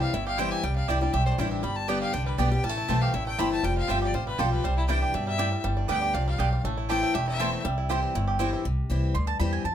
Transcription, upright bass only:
0, 0, Header, 1, 2, 480
1, 0, Start_track
1, 0, Key_signature, 0, "major"
1, 0, Tempo, 250417
1, 1221, Time_signature, 4, 2, 24, 8
1, 18672, End_track
2, 0, Start_track
2, 0, Title_t, "Upright bass"
2, 0, Program_c, 0, 32
2, 251, Note_on_c, 0, 31, 84
2, 986, Note_off_c, 0, 31, 0
2, 1215, Note_on_c, 0, 36, 84
2, 1583, Note_off_c, 0, 36, 0
2, 1692, Note_on_c, 0, 36, 83
2, 2104, Note_off_c, 0, 36, 0
2, 2177, Note_on_c, 0, 35, 92
2, 2586, Note_off_c, 0, 35, 0
2, 2650, Note_on_c, 0, 33, 97
2, 3062, Note_off_c, 0, 33, 0
2, 3136, Note_on_c, 0, 31, 87
2, 3869, Note_off_c, 0, 31, 0
2, 4099, Note_on_c, 0, 36, 82
2, 4507, Note_off_c, 0, 36, 0
2, 4569, Note_on_c, 0, 35, 93
2, 4981, Note_off_c, 0, 35, 0
2, 5061, Note_on_c, 0, 33, 88
2, 5426, Note_off_c, 0, 33, 0
2, 5536, Note_on_c, 0, 35, 93
2, 5946, Note_off_c, 0, 35, 0
2, 6009, Note_on_c, 0, 33, 90
2, 6421, Note_off_c, 0, 33, 0
2, 6491, Note_on_c, 0, 31, 85
2, 6903, Note_off_c, 0, 31, 0
2, 6960, Note_on_c, 0, 29, 84
2, 7333, Note_off_c, 0, 29, 0
2, 7453, Note_on_c, 0, 31, 84
2, 7863, Note_off_c, 0, 31, 0
2, 7925, Note_on_c, 0, 33, 83
2, 8339, Note_off_c, 0, 33, 0
2, 8409, Note_on_c, 0, 35, 92
2, 8821, Note_off_c, 0, 35, 0
2, 8891, Note_on_c, 0, 36, 84
2, 9626, Note_off_c, 0, 36, 0
2, 9852, Note_on_c, 0, 43, 90
2, 10587, Note_off_c, 0, 43, 0
2, 10812, Note_on_c, 0, 31, 83
2, 11181, Note_off_c, 0, 31, 0
2, 11294, Note_on_c, 0, 38, 92
2, 11704, Note_off_c, 0, 38, 0
2, 11770, Note_on_c, 0, 36, 85
2, 12182, Note_off_c, 0, 36, 0
2, 12246, Note_on_c, 0, 35, 84
2, 12660, Note_off_c, 0, 35, 0
2, 12732, Note_on_c, 0, 33, 85
2, 13467, Note_off_c, 0, 33, 0
2, 13697, Note_on_c, 0, 28, 86
2, 14430, Note_off_c, 0, 28, 0
2, 14659, Note_on_c, 0, 36, 88
2, 15392, Note_off_c, 0, 36, 0
2, 15618, Note_on_c, 0, 31, 95
2, 16351, Note_off_c, 0, 31, 0
2, 16578, Note_on_c, 0, 36, 85
2, 16946, Note_off_c, 0, 36, 0
2, 17052, Note_on_c, 0, 36, 91
2, 17465, Note_off_c, 0, 36, 0
2, 17532, Note_on_c, 0, 38, 83
2, 17946, Note_off_c, 0, 38, 0
2, 18012, Note_on_c, 0, 40, 90
2, 18426, Note_off_c, 0, 40, 0
2, 18484, Note_on_c, 0, 41, 92
2, 18672, Note_off_c, 0, 41, 0
2, 18672, End_track
0, 0, End_of_file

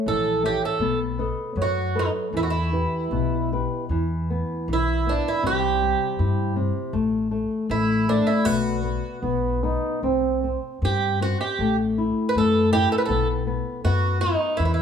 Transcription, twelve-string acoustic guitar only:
0, 0, Header, 1, 2, 480
1, 0, Start_track
1, 0, Key_signature, 1, "minor"
1, 0, Tempo, 758534
1, 508, Time_signature, 2, 2, 24, 8
1, 1476, Tempo, 784314
1, 2916, Tempo, 754717
1, 5316, Tempo, 782269
1, 7236, Tempo, 750939
1, 9297, End_track
2, 0, Start_track
2, 0, Title_t, "Twelve-string acoustic guitar"
2, 0, Program_c, 0, 25
2, 50, Note_on_c, 0, 69, 76
2, 285, Note_off_c, 0, 69, 0
2, 288, Note_on_c, 0, 67, 75
2, 401, Note_off_c, 0, 67, 0
2, 412, Note_on_c, 0, 69, 68
2, 623, Note_off_c, 0, 69, 0
2, 1023, Note_on_c, 0, 66, 73
2, 1257, Note_off_c, 0, 66, 0
2, 1261, Note_on_c, 0, 63, 73
2, 1323, Note_off_c, 0, 63, 0
2, 1498, Note_on_c, 0, 64, 67
2, 1527, Note_off_c, 0, 64, 0
2, 1535, Note_on_c, 0, 66, 55
2, 1569, Note_off_c, 0, 66, 0
2, 1580, Note_on_c, 0, 64, 63
2, 2185, Note_off_c, 0, 64, 0
2, 2944, Note_on_c, 0, 64, 62
2, 3175, Note_on_c, 0, 62, 68
2, 3179, Note_off_c, 0, 64, 0
2, 3290, Note_off_c, 0, 62, 0
2, 3295, Note_on_c, 0, 64, 67
2, 3410, Note_off_c, 0, 64, 0
2, 3413, Note_on_c, 0, 67, 81
2, 4095, Note_off_c, 0, 67, 0
2, 4839, Note_on_c, 0, 64, 65
2, 5082, Note_on_c, 0, 62, 81
2, 5085, Note_off_c, 0, 64, 0
2, 5194, Note_on_c, 0, 64, 72
2, 5202, Note_off_c, 0, 62, 0
2, 5310, Note_off_c, 0, 64, 0
2, 5310, Note_on_c, 0, 66, 80
2, 6030, Note_off_c, 0, 66, 0
2, 6782, Note_on_c, 0, 67, 69
2, 6993, Note_off_c, 0, 67, 0
2, 7013, Note_on_c, 0, 66, 74
2, 7116, Note_off_c, 0, 66, 0
2, 7125, Note_on_c, 0, 67, 68
2, 7345, Note_off_c, 0, 67, 0
2, 7684, Note_on_c, 0, 71, 67
2, 7724, Note_off_c, 0, 71, 0
2, 7741, Note_on_c, 0, 69, 78
2, 7962, Note_off_c, 0, 69, 0
2, 7964, Note_on_c, 0, 67, 90
2, 8084, Note_off_c, 0, 67, 0
2, 8087, Note_on_c, 0, 69, 69
2, 8104, Note_off_c, 0, 69, 0
2, 8126, Note_on_c, 0, 71, 57
2, 8166, Note_off_c, 0, 71, 0
2, 8174, Note_on_c, 0, 69, 73
2, 8311, Note_off_c, 0, 69, 0
2, 8679, Note_on_c, 0, 66, 73
2, 8900, Note_off_c, 0, 66, 0
2, 8911, Note_on_c, 0, 63, 78
2, 9137, Note_off_c, 0, 63, 0
2, 9141, Note_on_c, 0, 64, 69
2, 9187, Note_off_c, 0, 64, 0
2, 9195, Note_on_c, 0, 64, 53
2, 9241, Note_off_c, 0, 64, 0
2, 9250, Note_on_c, 0, 64, 55
2, 9290, Note_off_c, 0, 64, 0
2, 9297, End_track
0, 0, End_of_file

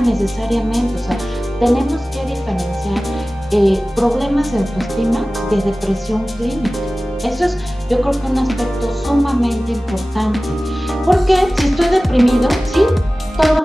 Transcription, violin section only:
0, 0, Header, 1, 2, 480
1, 0, Start_track
1, 0, Tempo, 461538
1, 48, Time_signature, 4, 2, 24, 8
1, 14135, End_track
2, 0, Start_track
2, 0, Title_t, "Violin section"
2, 0, Program_c, 0, 48
2, 0, Note_on_c, 0, 79, 77
2, 47, Note_on_c, 0, 65, 66
2, 48, Note_on_c, 0, 58, 72
2, 48, Note_on_c, 0, 62, 69
2, 1711, Note_off_c, 0, 58, 0
2, 1711, Note_off_c, 0, 65, 0
2, 1726, Note_on_c, 0, 63, 66
2, 1727, Note_on_c, 0, 58, 69
2, 3850, Note_off_c, 0, 62, 0
2, 3866, Note_off_c, 0, 58, 0
2, 3889, Note_on_c, 0, 56, 73
2, 3889, Note_on_c, 0, 60, 65
2, 5766, Note_off_c, 0, 63, 0
2, 5807, Note_on_c, 0, 65, 66
2, 7686, Note_off_c, 0, 79, 0
2, 7690, Note_off_c, 0, 56, 0
2, 7690, Note_off_c, 0, 60, 0
2, 7728, Note_on_c, 0, 58, 73
2, 7730, Note_on_c, 0, 67, 82
2, 9372, Note_off_c, 0, 65, 0
2, 9409, Note_on_c, 0, 60, 66
2, 11529, Note_off_c, 0, 58, 0
2, 11531, Note_off_c, 0, 67, 0
2, 11547, Note_off_c, 0, 60, 0
2, 11566, Note_on_c, 0, 56, 79
2, 11566, Note_on_c, 0, 60, 73
2, 11566, Note_on_c, 0, 63, 72
2, 11566, Note_on_c, 0, 79, 88
2, 14135, Note_off_c, 0, 56, 0
2, 14135, Note_off_c, 0, 60, 0
2, 14135, Note_off_c, 0, 63, 0
2, 14135, Note_off_c, 0, 79, 0
2, 14135, End_track
0, 0, End_of_file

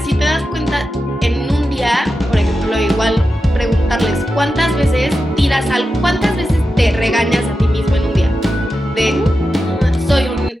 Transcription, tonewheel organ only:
0, 0, Header, 1, 2, 480
1, 0, Start_track
1, 0, Key_signature, 3, "minor"
1, 0, Tempo, 554017
1, 102, Time_signature, 4, 2, 24, 8
1, 9085, End_track
2, 0, Start_track
2, 0, Title_t, "Tonewheel organ"
2, 0, Program_c, 0, 16
2, 89, Note_on_c, 0, 59, 62
2, 95, Note_on_c, 0, 61, 53
2, 105, Note_on_c, 0, 65, 60
2, 113, Note_on_c, 0, 68, 65
2, 613, Note_off_c, 0, 59, 0
2, 616, Note_off_c, 0, 61, 0
2, 621, Note_off_c, 0, 65, 0
2, 625, Note_off_c, 0, 68, 0
2, 809, Note_on_c, 0, 59, 72
2, 817, Note_on_c, 0, 61, 68
2, 825, Note_on_c, 0, 65, 69
2, 831, Note_on_c, 0, 68, 82
2, 903, Note_off_c, 0, 59, 0
2, 907, Note_off_c, 0, 61, 0
2, 911, Note_off_c, 0, 65, 0
2, 914, Note_off_c, 0, 68, 0
2, 922, Note_on_c, 0, 59, 81
2, 926, Note_on_c, 0, 61, 75
2, 938, Note_on_c, 0, 65, 69
2, 944, Note_on_c, 0, 68, 83
2, 1294, Note_on_c, 0, 83, 65
2, 1523, Note_off_c, 0, 83, 0
2, 1541, Note_on_c, 0, 80, 69
2, 1622, Note_off_c, 0, 59, 0
2, 1624, Note_off_c, 0, 61, 0
2, 1630, Note_off_c, 0, 65, 0
2, 1633, Note_off_c, 0, 68, 0
2, 1766, Note_off_c, 0, 80, 0
2, 1787, Note_on_c, 0, 77, 65
2, 2010, Note_off_c, 0, 77, 0
2, 2017, Note_on_c, 0, 57, 83
2, 2027, Note_on_c, 0, 61, 78
2, 2029, Note_on_c, 0, 64, 77
2, 2039, Note_on_c, 0, 80, 91
2, 2710, Note_off_c, 0, 57, 0
2, 2715, Note_off_c, 0, 61, 0
2, 2716, Note_off_c, 0, 64, 0
2, 2721, Note_off_c, 0, 80, 0
2, 2971, Note_on_c, 0, 57, 77
2, 2975, Note_on_c, 0, 61, 72
2, 2985, Note_on_c, 0, 64, 70
2, 2994, Note_on_c, 0, 71, 88
2, 3667, Note_off_c, 0, 57, 0
2, 3669, Note_off_c, 0, 61, 0
2, 3674, Note_off_c, 0, 64, 0
2, 3678, Note_off_c, 0, 71, 0
2, 3932, Note_on_c, 0, 57, 75
2, 3936, Note_on_c, 0, 61, 61
2, 3947, Note_on_c, 0, 63, 65
2, 3950, Note_on_c, 0, 66, 77
2, 4627, Note_off_c, 0, 57, 0
2, 4630, Note_off_c, 0, 61, 0
2, 4635, Note_off_c, 0, 63, 0
2, 4637, Note_off_c, 0, 66, 0
2, 4892, Note_on_c, 0, 57, 95
2, 4903, Note_on_c, 0, 61, 84
2, 4908, Note_on_c, 0, 63, 85
2, 4915, Note_on_c, 0, 66, 100
2, 5380, Note_on_c, 0, 75, 67
2, 5497, Note_off_c, 0, 75, 0
2, 5508, Note_on_c, 0, 71, 72
2, 5587, Note_off_c, 0, 57, 0
2, 5593, Note_off_c, 0, 61, 0
2, 5595, Note_off_c, 0, 63, 0
2, 5599, Note_off_c, 0, 66, 0
2, 5735, Note_off_c, 0, 71, 0
2, 5752, Note_on_c, 0, 69, 67
2, 5853, Note_on_c, 0, 59, 81
2, 5861, Note_on_c, 0, 61, 80
2, 5870, Note_on_c, 0, 64, 75
2, 5873, Note_on_c, 0, 68, 85
2, 5977, Note_off_c, 0, 69, 0
2, 6548, Note_off_c, 0, 59, 0
2, 6552, Note_off_c, 0, 61, 0
2, 6556, Note_off_c, 0, 64, 0
2, 6558, Note_off_c, 0, 68, 0
2, 6814, Note_on_c, 0, 59, 77
2, 6822, Note_on_c, 0, 61, 74
2, 6828, Note_on_c, 0, 64, 71
2, 6838, Note_on_c, 0, 69, 91
2, 7508, Note_off_c, 0, 59, 0
2, 7512, Note_off_c, 0, 61, 0
2, 7515, Note_off_c, 0, 64, 0
2, 7520, Note_off_c, 0, 69, 0
2, 7771, Note_on_c, 0, 57, 66
2, 7779, Note_on_c, 0, 61, 62
2, 7785, Note_on_c, 0, 64, 65
2, 7793, Note_on_c, 0, 66, 75
2, 8466, Note_off_c, 0, 57, 0
2, 8470, Note_off_c, 0, 61, 0
2, 8474, Note_off_c, 0, 64, 0
2, 8477, Note_off_c, 0, 66, 0
2, 8727, Note_on_c, 0, 57, 91
2, 8737, Note_on_c, 0, 61, 85
2, 8739, Note_on_c, 0, 64, 82
2, 8749, Note_on_c, 0, 66, 106
2, 8979, Note_on_c, 0, 81, 70
2, 9085, Note_off_c, 0, 57, 0
2, 9085, Note_off_c, 0, 61, 0
2, 9085, Note_off_c, 0, 64, 0
2, 9085, Note_off_c, 0, 66, 0
2, 9085, Note_off_c, 0, 81, 0
2, 9085, End_track
0, 0, End_of_file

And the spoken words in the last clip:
si te das cuenta, en un día, por ejemplo, igual preguntarles cuántas veces tiras al, cuántas veces te regañas a ti mismo en un día. De, soy un,